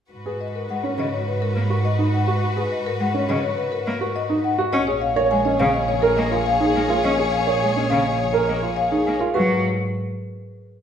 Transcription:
0.11 G#2 F#4 B4
0.26 G#4 B4
0.41 D#5
0.55 A#4
0.69 G#3 F#5
0.84 C#4 C#5
0.98 C#3 D#5
1.14 C#5
1.28 B4
1.42 A#4
1.55 A#3
1.70 F#4 A#4
1.85 D#5
1.99 D#4
2.14 F#5
2.27 F#4
2.56 G#4 B4
2.72 D#5
2.87 A#4
3.00 G#3 F#5
3.14 C#4 C#5
3.29 C#3 D#5
3.43 C#5
3.58 B4
3.72 A#4
3.87 A#3
4.01 F#4 A#4
4.16 D#5
4.30 D#4
4.44 F#5
4.58 F#4
4.73 A#1 C#4 G#4 C#5 D#5
4.87 G#4 C#5
5.02 F5
5.16 A#4 C#5
5.31 G#3 G#5
5.45 C#4 D#5
5.60 C#3 F5
5.74 D#5
5.88 C#5
6.02 A#4
6.17 A#3 D#5
6.32 F4 A#4
6.46 F5
6.60 D#4 G#4
6.74 A#3 G#5
6.89 F4 A#4
7.03 C#4 D#5
7.18 G#4 C#5
7.32 F5
7.47 A#4 C#5
7.61 G#3 G#5
7.75 C#4 D#5
7.90 C#3 F5
8.05 D#5
8.18 C#5
8.33 A#4
8.47 A#3 D#5
8.63 F4 A#4
8.76 F5
8.91 D#4 G#4
9.05 A#3 G#5
9.19 F4 A#4
9.34 G#2 F#3 F#4 B4

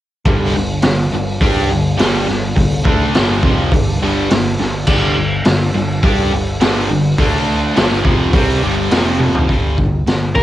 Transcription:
0.25 G1 G2 D3 G3 D4 A4, kick, open hi-hat
0.55 G1 G2 D3
0.82 G1 G2 D3, snare, open hi-hat
1.13 G1 G2 D3
1.41 G2 G3 D4 G4, kick, open hi-hat
1.69 G1 G2 D3
1.98 G1 G2 D3 G3, snare, open hi-hat
2.28 G1 G2 D3, snare
2.57 G1 G2 D3, kick, open hi-hat
2.85 D2 D3 A3 D4, kick
3.14 G1 G2 D3 G3, snare, open hi-hat
3.43 F1 F2 C3 F3, kick
3.72 G1 G2 D3, kick, open hi-hat
4.02 G1 G2 D3 G3
4.30 G1 G2 D3, snare, open hi-hat
4.60 G1 G2 D3, snare
4.87 G1 G2 D3 G3, kick, crash
5.16 G1 G2 D3
5.45 G1 G2 D3, snare, open hi-hat
5.75 G1 G2 D3
6.03 G2 G3 D4 G4, kick, open hi-hat
6.33 G1 G2 D3
6.61 G1 G2 D3 G3, snare, open hi-hat
6.91 G1 G2 D3
7.18 D2 D3 A3 D4 E5, kick, open hi-hat
7.75 G1 G2 D3 G3, snare, open hi-hat
7.92 snare
8.04 F1 F2 C3 F3, kick
8.33 C2 C3 G3 C4, kick, open hi-hat
8.63 G1 G2 D3 G3
8.91 F1 F2 C3 F3 C4 G4, snare, open hi-hat
9.20 high tom
9.35 floor tom
9.47 G1 G2 D3 G3, kick, open hi-hat
9.78 G1 G2 D3, kick
10.07 G1 G2 D3, snare, open hi-hat
10.35 A#1 A#2 F3 A#3 A#4, kick, snare

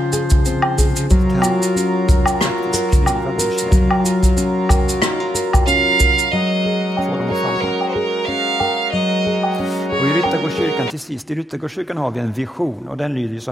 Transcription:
Already playing: C#3 F3 C4 F4 G#4 C5
0.13 G#4, shaker
0.30 kick, shaker
0.45 C4, shaker
0.62 low woodblock
0.78 G#4, kick, shaker
0.96 shaker
1.10 F#3 F4 A#4, kick, shaker
1.42 F4, low woodblock, shaker
1.62 shaker
1.76 C#4, shaker
2.08 A#4, kick, shaker
2.26 low woodblock, shaker
2.41 F4, cross-stick, shaker
2.74 A#4, shaker
2.92 kick, shaker
3.06 C#4, low woodblock, shaker
3.38 A#4, shaker
3.58 shaker
3.71 F#3, kick, shaker
3.91 low woodblock
4.04 F4, shaker
4.23 kick, shaker
4.36 C#4, shaker
4.69 A#4, kick, low woodblock, shaker
4.89 shaker
5.02 D#4, cross-stick, shaker
5.20 F4
5.34 A#4, shaker
5.53 kick, low woodblock, shaker
5.66 C#4 F5, shaker
6.00 A#4, kick, shaker
6.18 shaker
6.31 F#3 G#3 F#4 A#4 D#5
6.65 G#4
6.97 C#4, low woodblock
7.29 A#4 C#5
7.61 C#4 A#4
7.81 low woodblock
7.89 C5
7.93 G#4 A#4
8.25 C#4 F5
8.60 A#4, low woodblock
8.92 F#3 D#5
9.26 G#4
9.43 low woodblock
9.59 C#4
9.90 G#4 C#5
10.11 A#4
10.23 C#4 A#4, low woodblock
10.55 G#4 A#4

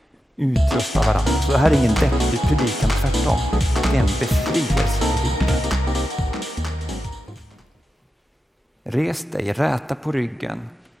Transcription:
0.56 C#2 E5, kick, tambourine
0.72 B3 C#4 E4 G#4, clap, tambourine
0.80 open hi-hat, tambourine
0.95 G#1 F#5, snare, closed hi-hat, tambourine
1.03 clap, tambourine
1.19 closed hi-hat, tambourine
1.26 C#2 B3 C#4 E4 A#4 A#5, open hi-hat, tambourine
1.42 closed hi-hat, tambourine
1.50 tambourine
1.65 C#2 E5, snare, tambourine
1.73 B3 C#4 E4 B4, kick, snare, open hi-hat, tambourine
1.89 B3 C#4 E4 G#4, closed hi-hat, tambourine
1.97 B1, clap, tambourine
2.12 B3 C#4 E4 G#4, tambourine
2.20 A3 B3 D4 F#4, open hi-hat, tambourine
2.36 G#5, closed hi-hat, tambourine
2.44 B1, kick, tambourine
2.59 A3 B3 D4 F#4, clap, tambourine
2.67 open hi-hat, tambourine
2.83 F#1, closed hi-hat, tambourine
2.90 clap, tambourine
3.06 closed hi-hat, tambourine
3.14 B1 A3 B3 D4 E4, open hi-hat, tambourine
3.29 G#5, kick, closed hi-hat, tambourine
3.37 tambourine
3.53 B1 A3 B3 D4 G#4, tambourine
3.61 kick, open hi-hat, tambourine
3.76 A3 B3 D4 F#4, clap, closed hi-hat, tambourine
3.84 B1 A3 B3 D4 G#4, clap, tambourine
4.00 A3 B3 D4 F#4, kick, tambourine
4.08 open hi-hat, tambourine
4.23 closed hi-hat, tambourine
4.31 C2 A#4 D#5 A#5, kick, tambourine
4.46 A#3 C4 D#4 G4, clap, tambourine
4.54 open hi-hat, tambourine
4.70 G1 F5, snare, closed hi-hat, tambourine
4.78 clap, tambourine
4.93 closed hi-hat, tambourine
5.01 C2 A#3 C4 D#4 A4 A5, open hi-hat, tambourine
5.17 closed hi-hat, tambourine
5.25 tambourine
5.40 C2 D#5, snare, tambourine
5.48 A#3 C4 D#4 A#4, kick, snare, open hi-hat, tambourine
5.64 A#3 C4 D#4 G4, closed hi-hat, tambourine
5.72 C2, clap
5.87 A#3 C4 D#4 G4, tambourine
5.95 A#3 C4 D#4 G4, open hi-hat, tambourine
6.10 F#5, closed hi-hat, tambourine
6.18 G#1, kick, tambourine
6.34 F#3 G#3 B3 D#4, clap, tambourine
6.42 open hi-hat, tambourine
6.57 D#2, closed hi-hat, tambourine
6.65 clap, tambourine
6.81 closed hi-hat, tambourine
6.89 G#1 F#3 G#3 B3 C#4, open hi-hat, tambourine
7.04 A#5, kick, closed hi-hat, tambourine
7.12 tambourine
7.28 G#2 F#3 G#3 B3 F4, tambourine
7.36 kick, open hi-hat, tambourine
7.51 F#3 G#3 B3 D#4, clap, closed hi-hat, tambourine
7.59 D#1 F#3 G#3 B3 F4, clap, tambourine
7.75 F#3 G#3 B3 D#4, kick, tambourine
7.83 open hi-hat, tambourine
7.98 closed hi-hat, tambourine

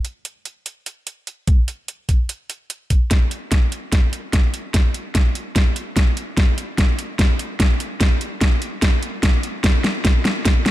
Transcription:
0.05 closed hi-hat
0.25 closed hi-hat
0.45 closed hi-hat
0.66 closed hi-hat
0.86 closed hi-hat
1.07 closed hi-hat
1.27 closed hi-hat
1.48 kick, closed hi-hat
1.68 closed hi-hat
1.88 closed hi-hat
2.09 kick, closed hi-hat
2.29 closed hi-hat
2.50 closed hi-hat
2.70 closed hi-hat
2.90 kick, closed hi-hat
3.11 kick, snare, closed hi-hat
3.31 closed hi-hat
3.52 kick, snare, closed hi-hat
3.72 closed hi-hat
3.92 kick, snare, closed hi-hat
4.13 closed hi-hat
4.33 kick, snare, closed hi-hat
4.54 closed hi-hat
4.74 kick, snare, closed hi-hat
4.94 closed hi-hat
5.15 kick, snare, closed hi-hat
5.35 closed hi-hat
5.56 kick, snare, closed hi-hat
5.76 closed hi-hat
5.96 kick, snare, closed hi-hat
6.17 closed hi-hat
6.37 kick, snare, closed hi-hat
6.58 closed hi-hat
6.78 kick, snare, closed hi-hat
6.99 closed hi-hat
7.19 kick, snare, closed hi-hat
7.39 closed hi-hat
7.60 kick, snare, closed hi-hat
7.80 closed hi-hat
8.01 kick, snare, closed hi-hat
8.21 closed hi-hat
8.41 kick, snare, closed hi-hat
8.62 closed hi-hat
8.82 kick, snare, closed hi-hat
9.03 closed hi-hat
9.23 kick, snare, closed hi-hat
9.43 closed hi-hat
9.64 kick, snare, closed hi-hat
9.84 snare, closed hi-hat
10.05 kick, snare, closed hi-hat
10.25 snare, closed hi-hat
10.45 kick, snare, closed hi-hat
10.66 snare, closed hi-hat

